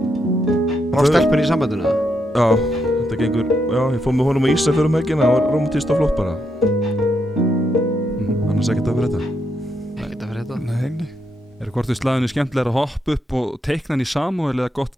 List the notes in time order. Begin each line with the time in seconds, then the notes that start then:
Already playing: G#2 F#3 C#4 D#4 G#4 A#4
0.00 B3
0.25 F#3
0.47 E2 G#4
1.18 G#3 B3 D#4 D#5
1.84 C#5
2.51 D#2 B4
2.84 A#4
3.19 A#3 D#4
3.50 B4
4.48 D#2 G4
5.21 A#3 C#4 D#4 D#5
5.89 C#5
6.62 G#2 B4
6.98 A#4
7.36 F#3 B3 D#4
7.75 B4
8.29 G#2
8.42 D#3
8.56 B3
8.70 D#4
8.84 F#4
8.97 G#4